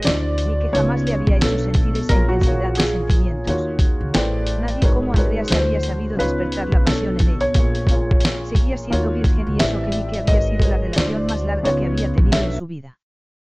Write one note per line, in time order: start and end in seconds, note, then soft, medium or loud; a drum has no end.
0.03 0.61 D3 medium
0.03 0.62 D4 medium
0.03 0.62 E4 medium
0.03 0.75 D5 medium
0.03 closed hi-hat medium
0.07 0.65 D2 loud
0.07 0.62 F#4 medium
0.07 0.63 C5 medium
0.07 snare loud
0.38 closed hi-hat medium
0.72 1.20 C#2 medium
0.72 1.29 C#3 medium
0.72 1.30 B3 medium
0.72 1.30 D#4 medium
0.72 1.31 F4 medium
0.72 1.43 C#5 medium
0.72 1.31 C#5 medium
0.72 closed hi-hat medium
1.07 closed hi-hat medium
1.27 1.40 A#1 medium
1.27 kick medium
1.41 2.01 B1 loud
1.41 1.98 B2 medium
1.41 1.99 B3 medium
1.41 1.99 D4 medium
1.41 2.12 A4 medium
1.41 1.99 A4 medium
1.41 2.00 C#5 medium
1.41 snare loud
1.41 closed hi-hat medium
1.74 kick medium
1.74 closed hi-hat medium
1.95 closed hi-hat soft
2.09 3.42 A#1 loud
2.09 2.37 A#2 medium
2.09 2.37 A#3 medium
2.09 2.38 F4 medium
2.09 2.29 A#4 medium
2.09 kick medium
2.09 closed hi-hat medium
2.14 2.38 G#4 medium
2.14 2.39 C#5 medium
2.29 2.79 F#4 medium
2.41 3.45 A#2 medium
2.41 3.45 A#3 medium
2.41 kick medium
2.41 closed hi-hat medium
2.46 3.46 G#4 medium
2.46 3.47 C#5 medium
2.46 3.46 F5 medium
2.75 4.44 G#4 medium
2.75 closed hi-hat medium
2.80 snare loud
3.10 kick medium
3.10 closed hi-hat medium
3.47 3.93 D#2 medium
3.47 4.03 D#3 medium
3.47 4.03 A#3 medium
3.47 4.04 F4 medium
3.47 4.04 F#4 medium
3.47 4.04 C#5 medium
3.47 closed hi-hat medium
3.79 kick medium
3.79 closed hi-hat medium
4.01 4.13 C#2 medium
4.14 4.74 A1 medium
4.14 4.71 A3 medium
4.14 4.71 E4 medium
4.14 4.72 B4 medium
4.14 4.72 C5 medium
4.14 4.72 D5 loud
4.14 4.71 G5 medium
4.14 snare loud
4.14 closed hi-hat medium
4.47 closed hi-hat medium
4.68 closed hi-hat soft
4.81 5.42 G#1 medium
4.81 5.08 G#3 medium
4.81 5.09 D#4 medium
4.81 5.09 F#4 medium
4.81 5.09 A#4 medium
4.81 5.10 B4 medium
4.81 5.10 C#5 loud
4.81 kick medium
4.81 closed hi-hat medium
5.14 5.50 G#3 medium
5.14 5.50 D#4 medium
5.14 5.51 F#4 medium
5.14 5.51 A#4 medium
5.14 kick medium
5.14 closed hi-hat medium
5.18 5.51 B4 medium
5.18 5.52 C#5 medium
5.48 6.10 D2 loud
5.48 6.07 D3 medium
5.48 6.07 A3 medium
5.48 6.08 E4 medium
5.48 6.15 C5 medium
5.48 closed hi-hat medium
5.52 6.08 F#4 medium
5.52 5.59 B4 medium
5.52 snare loud
5.60 6.12 C5 medium
5.83 closed hi-hat medium
6.17 6.66 C#2 medium
6.17 6.74 C#3 medium
6.17 6.75 B3 medium
6.17 6.75 D#4 medium
6.17 6.76 F4 medium
6.17 6.83 B4 medium
6.17 6.76 C#5 medium
6.17 closed hi-hat medium
6.52 closed hi-hat medium
6.72 6.85 A#1 medium
6.72 kick medium
6.87 7.47 B1 medium
6.87 7.44 B2 medium
6.87 7.44 B3 medium
6.87 7.44 D4 medium
6.87 7.37 A4 medium
6.87 7.45 A4 medium
6.87 snare loud
6.87 closed hi-hat medium
6.91 7.45 C#5 medium
7.19 kick medium
7.19 closed hi-hat medium
7.41 8.73 C#5 medium
7.41 closed hi-hat soft
7.54 8.88 A#1 loud
7.54 7.82 A#2 medium
7.54 7.82 A#3 medium
7.54 7.82 F4 medium
7.54 7.83 G#4 medium
7.54 kick medium
7.54 closed hi-hat medium
7.59 7.83 C#5 medium
7.75 closed hi-hat soft
7.87 8.90 A#2 medium
7.87 8.89 A#3 medium
7.87 kick medium
7.87 closed hi-hat medium
7.91 8.90 F4 medium
7.91 8.91 G#4 medium
7.91 8.92 C#5 medium
8.11 kick medium
8.20 closed hi-hat medium
8.25 snare loud
8.55 kick medium
8.55 closed hi-hat medium
8.90 9.39 D#2 loud
8.90 9.47 D#3 medium
8.90 9.47 A#3 medium
8.90 9.48 F4 medium
8.90 9.48 F#4 medium
8.90 9.49 C#5 loud
8.90 closed hi-hat medium
9.24 kick medium
9.24 closed hi-hat medium
9.47 9.59 C#2 medium
9.59 10.20 A1 medium
9.59 10.16 A2 medium
9.59 10.16 E3 medium
9.59 10.16 C4 medium
9.59 10.17 G4 medium
9.59 10.17 B4 medium
9.59 10.18 D5 medium
9.59 10.30 E5 medium
9.59 snare loud
9.59 closed hi-hat medium
9.92 closed hi-hat medium
10.13 closed hi-hat soft
10.27 10.87 G#1 loud
10.27 10.54 G#3 medium
10.27 10.55 F#4 medium
10.27 10.55 A#4 medium
10.27 10.56 B4 medium
10.27 10.92 D#5 medium
10.27 kick loud
10.27 closed hi-hat medium
10.31 10.56 C#5 medium
10.60 10.95 G#3 medium
10.60 10.95 F#4 medium
10.60 10.96 A#4 medium
10.60 10.96 B4 medium
10.60 kick medium
10.60 closed hi-hat medium
10.64 10.97 C#5 medium
10.93 11.52 D3 medium
10.93 11.53 D4 medium
10.93 11.53 E4 medium
10.93 11.66 D5 medium
10.93 closed hi-hat medium
10.97 11.56 D2 loud
10.97 11.54 F#4 medium
10.97 11.54 C5 medium
10.97 snare loud
11.29 closed hi-hat medium
11.63 12.11 C#2 medium
11.63 12.20 C#3 medium
11.63 12.20 B3 medium
11.63 12.21 D#4 medium
11.63 12.21 F4 medium
11.63 12.28 C#5 medium
11.63 12.22 C#5 medium
11.63 closed hi-hat medium
11.98 closed hi-hat medium
12.18 12.31 A#1 medium
12.18 kick medium
12.31 12.60 B1 medium
12.31 12.60 B2 medium
12.31 12.60 B3 medium
12.31 12.60 D4 medium
12.31 12.60 A4 medium
12.31 12.60 C#5 medium
12.31 12.60 E5 medium
12.31 snare loud
12.31 closed hi-hat medium